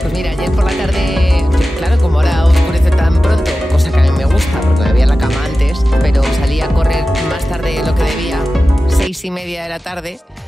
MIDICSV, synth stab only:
0, 0, Header, 1, 2, 480
1, 0, Start_track
1, 0, Tempo, 461538
1, 1211, Time_signature, 4, 2, 24, 8
1, 9437, End_track
2, 0, Start_track
2, 0, Title_t, "Synth stab"
2, 0, Program_c, 0, 62
2, 399, Note_on_c, 0, 66, 85
2, 399, Note_on_c, 0, 69, 82
2, 399, Note_on_c, 0, 73, 79
2, 399, Note_on_c, 0, 76, 96
2, 400, Note_on_c, 0, 68, 82
2, 467, Note_off_c, 0, 66, 0
2, 467, Note_off_c, 0, 68, 0
2, 467, Note_off_c, 0, 69, 0
2, 467, Note_off_c, 0, 73, 0
2, 467, Note_off_c, 0, 76, 0
2, 638, Note_on_c, 0, 76, 109
2, 639, Note_on_c, 0, 66, 100
2, 639, Note_on_c, 0, 68, 92
2, 639, Note_on_c, 0, 69, 90
2, 639, Note_on_c, 0, 73, 91
2, 707, Note_off_c, 0, 66, 0
2, 707, Note_off_c, 0, 68, 0
2, 707, Note_off_c, 0, 69, 0
2, 707, Note_off_c, 0, 73, 0
2, 707, Note_off_c, 0, 76, 0
2, 973, Note_on_c, 0, 66, 88
2, 973, Note_on_c, 0, 68, 80
2, 973, Note_on_c, 0, 69, 79
2, 973, Note_on_c, 0, 73, 80
2, 974, Note_on_c, 0, 76, 96
2, 1135, Note_off_c, 0, 66, 0
2, 1135, Note_off_c, 0, 68, 0
2, 1135, Note_off_c, 0, 73, 0
2, 1136, Note_off_c, 0, 69, 0
2, 1136, Note_off_c, 0, 76, 0
2, 1358, Note_on_c, 0, 61, 97
2, 1358, Note_on_c, 0, 63, 87
2, 1358, Note_on_c, 0, 64, 88
2, 1358, Note_on_c, 0, 68, 88
2, 1358, Note_on_c, 0, 71, 109
2, 1562, Note_off_c, 0, 63, 0
2, 1562, Note_off_c, 0, 71, 0
2, 1563, Note_off_c, 0, 61, 0
2, 1563, Note_off_c, 0, 64, 0
2, 1563, Note_off_c, 0, 68, 0
2, 1598, Note_on_c, 0, 63, 75
2, 1598, Note_on_c, 0, 64, 76
2, 1598, Note_on_c, 0, 68, 79
2, 1598, Note_on_c, 0, 71, 93
2, 1599, Note_on_c, 0, 61, 83
2, 1717, Note_off_c, 0, 64, 0
2, 1717, Note_off_c, 0, 68, 0
2, 1717, Note_off_c, 0, 71, 0
2, 1718, Note_off_c, 0, 61, 0
2, 1718, Note_off_c, 0, 63, 0
2, 2317, Note_on_c, 0, 61, 98
2, 2318, Note_on_c, 0, 63, 89
2, 2318, Note_on_c, 0, 64, 90
2, 2318, Note_on_c, 0, 68, 88
2, 2318, Note_on_c, 0, 71, 107
2, 2522, Note_off_c, 0, 61, 0
2, 2522, Note_off_c, 0, 63, 0
2, 2522, Note_off_c, 0, 64, 0
2, 2523, Note_off_c, 0, 68, 0
2, 2523, Note_off_c, 0, 71, 0
2, 2558, Note_on_c, 0, 61, 82
2, 2558, Note_on_c, 0, 63, 77
2, 2558, Note_on_c, 0, 64, 74
2, 2558, Note_on_c, 0, 68, 75
2, 2558, Note_on_c, 0, 71, 89
2, 2628, Note_off_c, 0, 68, 0
2, 2629, Note_off_c, 0, 61, 0
2, 2629, Note_off_c, 0, 63, 0
2, 2629, Note_off_c, 0, 64, 0
2, 2629, Note_off_c, 0, 71, 0
2, 2650, Note_on_c, 0, 61, 87
2, 2650, Note_on_c, 0, 71, 95
2, 2651, Note_on_c, 0, 63, 81
2, 2651, Note_on_c, 0, 64, 81
2, 2651, Note_on_c, 0, 68, 80
2, 2759, Note_off_c, 0, 61, 0
2, 2759, Note_off_c, 0, 63, 0
2, 2759, Note_off_c, 0, 64, 0
2, 2759, Note_off_c, 0, 68, 0
2, 2759, Note_off_c, 0, 71, 0
2, 3036, Note_on_c, 0, 65, 88
2, 3037, Note_on_c, 0, 63, 93
2, 3037, Note_on_c, 0, 66, 83
2, 3037, Note_on_c, 0, 70, 86
2, 3037, Note_on_c, 0, 73, 103
2, 3242, Note_off_c, 0, 63, 0
2, 3242, Note_off_c, 0, 65, 0
2, 3242, Note_off_c, 0, 66, 0
2, 3242, Note_off_c, 0, 70, 0
2, 3242, Note_off_c, 0, 73, 0
2, 3276, Note_on_c, 0, 73, 109
2, 3277, Note_on_c, 0, 63, 98
2, 3277, Note_on_c, 0, 65, 92
2, 3277, Note_on_c, 0, 66, 91
2, 3277, Note_on_c, 0, 70, 89
2, 3482, Note_off_c, 0, 63, 0
2, 3482, Note_off_c, 0, 65, 0
2, 3482, Note_off_c, 0, 66, 0
2, 3482, Note_off_c, 0, 70, 0
2, 3482, Note_off_c, 0, 73, 0
2, 3516, Note_on_c, 0, 66, 85
2, 3516, Note_on_c, 0, 70, 82
2, 3516, Note_on_c, 0, 73, 99
2, 3517, Note_on_c, 0, 63, 92
2, 3517, Note_on_c, 0, 65, 83
2, 3636, Note_off_c, 0, 70, 0
2, 3637, Note_off_c, 0, 63, 0
2, 3637, Note_off_c, 0, 65, 0
2, 3637, Note_off_c, 0, 66, 0
2, 3637, Note_off_c, 0, 73, 0
2, 4237, Note_on_c, 0, 73, 96
2, 4238, Note_on_c, 0, 63, 86
2, 4238, Note_on_c, 0, 65, 79
2, 4239, Note_on_c, 0, 66, 80
2, 4239, Note_on_c, 0, 70, 80
2, 4306, Note_off_c, 0, 65, 0
2, 4306, Note_off_c, 0, 73, 0
2, 4307, Note_off_c, 0, 63, 0
2, 4307, Note_off_c, 0, 66, 0
2, 4307, Note_off_c, 0, 70, 0
2, 4716, Note_on_c, 0, 66, 88
2, 4717, Note_on_c, 0, 63, 96
2, 4717, Note_on_c, 0, 65, 89
2, 4717, Note_on_c, 0, 70, 91
2, 4717, Note_on_c, 0, 73, 106
2, 5039, Note_off_c, 0, 63, 0
2, 5039, Note_off_c, 0, 65, 0
2, 5039, Note_off_c, 0, 66, 0
2, 5039, Note_off_c, 0, 70, 0
2, 5039, Note_off_c, 0, 73, 0
2, 5197, Note_on_c, 0, 57, 99
2, 5197, Note_on_c, 0, 59, 91
2, 5197, Note_on_c, 0, 60, 90
2, 5197, Note_on_c, 0, 64, 92
2, 5197, Note_on_c, 0, 67, 106
2, 5402, Note_off_c, 0, 57, 0
2, 5402, Note_off_c, 0, 59, 0
2, 5402, Note_off_c, 0, 60, 0
2, 5402, Note_off_c, 0, 64, 0
2, 5402, Note_off_c, 0, 67, 0
2, 5437, Note_on_c, 0, 57, 83
2, 5437, Note_on_c, 0, 59, 78
2, 5437, Note_on_c, 0, 60, 77
2, 5437, Note_on_c, 0, 64, 76
2, 5437, Note_on_c, 0, 67, 91
2, 5557, Note_off_c, 0, 57, 0
2, 5557, Note_off_c, 0, 59, 0
2, 5557, Note_off_c, 0, 60, 0
2, 5557, Note_off_c, 0, 64, 0
2, 5557, Note_off_c, 0, 67, 0
2, 6157, Note_on_c, 0, 59, 89
2, 6158, Note_on_c, 0, 57, 96
2, 6158, Note_on_c, 0, 60, 88
2, 6158, Note_on_c, 0, 64, 90
2, 6158, Note_on_c, 0, 67, 108
2, 6362, Note_off_c, 0, 59, 0
2, 6362, Note_off_c, 0, 60, 0
2, 6363, Note_off_c, 0, 57, 0
2, 6363, Note_off_c, 0, 64, 0
2, 6363, Note_off_c, 0, 67, 0
2, 6397, Note_on_c, 0, 59, 76
2, 6397, Note_on_c, 0, 67, 92
2, 6398, Note_on_c, 0, 57, 84
2, 6398, Note_on_c, 0, 60, 75
2, 6398, Note_on_c, 0, 64, 74
2, 6468, Note_off_c, 0, 57, 0
2, 6468, Note_off_c, 0, 59, 0
2, 6468, Note_off_c, 0, 64, 0
2, 6468, Note_off_c, 0, 67, 0
2, 6469, Note_off_c, 0, 60, 0
2, 6491, Note_on_c, 0, 57, 87
2, 6491, Note_on_c, 0, 59, 79
2, 6491, Note_on_c, 0, 64, 78
2, 6491, Note_on_c, 0, 67, 100
2, 6492, Note_on_c, 0, 60, 78
2, 6599, Note_off_c, 0, 57, 0
2, 6599, Note_off_c, 0, 59, 0
2, 6599, Note_off_c, 0, 60, 0
2, 6599, Note_off_c, 0, 64, 0
2, 6599, Note_off_c, 0, 67, 0
2, 6876, Note_on_c, 0, 69, 88
2, 6877, Note_on_c, 0, 66, 95
2, 6877, Note_on_c, 0, 68, 85
2, 6877, Note_on_c, 0, 73, 86
2, 6877, Note_on_c, 0, 76, 105
2, 7081, Note_off_c, 0, 69, 0
2, 7082, Note_off_c, 0, 66, 0
2, 7082, Note_off_c, 0, 68, 0
2, 7082, Note_off_c, 0, 73, 0
2, 7082, Note_off_c, 0, 76, 0
2, 7117, Note_on_c, 0, 66, 101
2, 7117, Note_on_c, 0, 68, 91
2, 7117, Note_on_c, 0, 69, 91
2, 7117, Note_on_c, 0, 73, 93
2, 7117, Note_on_c, 0, 76, 111
2, 7322, Note_off_c, 0, 66, 0
2, 7322, Note_off_c, 0, 68, 0
2, 7322, Note_off_c, 0, 69, 0
2, 7322, Note_off_c, 0, 73, 0
2, 7322, Note_off_c, 0, 76, 0
2, 7356, Note_on_c, 0, 66, 94
2, 7356, Note_on_c, 0, 69, 82
2, 7356, Note_on_c, 0, 73, 84
2, 7356, Note_on_c, 0, 76, 103
2, 7357, Note_on_c, 0, 68, 84
2, 7476, Note_off_c, 0, 66, 0
2, 7476, Note_off_c, 0, 73, 0
2, 7476, Note_off_c, 0, 76, 0
2, 7477, Note_off_c, 0, 68, 0
2, 7477, Note_off_c, 0, 69, 0
2, 8078, Note_on_c, 0, 66, 86
2, 8078, Note_on_c, 0, 68, 79
2, 8078, Note_on_c, 0, 69, 80
2, 8078, Note_on_c, 0, 73, 82
2, 8078, Note_on_c, 0, 76, 96
2, 8146, Note_off_c, 0, 66, 0
2, 8146, Note_off_c, 0, 69, 0
2, 8146, Note_off_c, 0, 73, 0
2, 8146, Note_off_c, 0, 76, 0
2, 8147, Note_off_c, 0, 68, 0
2, 8319, Note_on_c, 0, 76, 107
2, 8320, Note_on_c, 0, 66, 100
2, 8320, Note_on_c, 0, 68, 91
2, 8320, Note_on_c, 0, 69, 91
2, 8320, Note_on_c, 0, 73, 90
2, 8387, Note_off_c, 0, 66, 0
2, 8387, Note_off_c, 0, 68, 0
2, 8387, Note_off_c, 0, 73, 0
2, 8387, Note_off_c, 0, 76, 0
2, 8388, Note_off_c, 0, 69, 0
2, 8653, Note_on_c, 0, 66, 86
2, 8653, Note_on_c, 0, 69, 81
2, 8653, Note_on_c, 0, 73, 78
2, 8653, Note_on_c, 0, 76, 94
2, 8654, Note_on_c, 0, 68, 79
2, 8815, Note_off_c, 0, 69, 0
2, 8815, Note_off_c, 0, 76, 0
2, 8816, Note_off_c, 0, 66, 0
2, 8816, Note_off_c, 0, 68, 0
2, 8816, Note_off_c, 0, 73, 0
2, 9040, Note_on_c, 0, 61, 97
2, 9040, Note_on_c, 0, 63, 87
2, 9040, Note_on_c, 0, 68, 91
2, 9040, Note_on_c, 0, 71, 108
2, 9041, Note_on_c, 0, 64, 88
2, 9243, Note_off_c, 0, 61, 0
2, 9243, Note_off_c, 0, 68, 0
2, 9243, Note_off_c, 0, 71, 0
2, 9244, Note_off_c, 0, 63, 0
2, 9244, Note_off_c, 0, 64, 0
2, 9279, Note_on_c, 0, 61, 85
2, 9279, Note_on_c, 0, 63, 76
2, 9280, Note_on_c, 0, 64, 75
2, 9280, Note_on_c, 0, 68, 75
2, 9280, Note_on_c, 0, 71, 93
2, 9398, Note_off_c, 0, 61, 0
2, 9398, Note_off_c, 0, 63, 0
2, 9398, Note_off_c, 0, 64, 0
2, 9398, Note_off_c, 0, 68, 0
2, 9398, Note_off_c, 0, 71, 0
2, 9437, End_track
0, 0, End_of_file